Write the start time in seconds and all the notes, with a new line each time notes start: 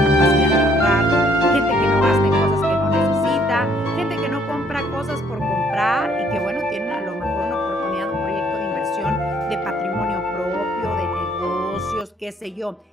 Already playing: D2 G4 G5 G6
0.20 F3 D4 F4 A5
0.50 F3 D4 E4 F4 A5
0.80 A1 A2 F4 F5 F6
1.11 F3 D4 F4 A5
1.42 F3 D4 F4 A5
1.71 G1 G2 A#3 G4 A#4 A#5
2.01 E3 C4 E4 C5 A#5 C6
2.31 E3 D4 E4 D5 A#5 D6
2.61 G1 G2 E4 E5 E6
2.92 E3 C4 E4 C5 A#5 C6
3.23 E3 A#3 E4 A#4 A#5
3.54 A1 A2 A3 C#4 A4 A5
3.85 E3 E4 A4 C#6
4.16 E3 E4 A4 C#6
4.47 E1 E2 E4
4.76 E3 F4 A4 C#6
5.09 E3 G4 A4 C#6
5.39 D2 F3 D5 A5
5.69 F3 D4 G5
6.00 F3 D4 A4 F5
6.30 A1 A2 A5
6.61 F3 D4 A5
6.91 F3 D4 A4 F5 A#5
7.21 D2 E3 C#5 G5 A5
7.52 G3 C#4 D6
7.82 G3 C#4 A4 G5 C#6
8.13 D2 A5
8.45 G3 C#4
8.72 G3 C#4 A4 G5
9.03 D2 F3 A4 F5 A5
9.19 F5
9.32 A3 D4 G5
9.62 A3 D4 A4 F5
9.93 A1 A2 A5
10.23 A3 D4 A5
10.52 A3 D4 A4 F5 A#5
10.83 F1 F2 D5 A5
11.13 A3 D4 D6
11.43 A3 D4 A4 F5 C6
11.73 F1 F2 D6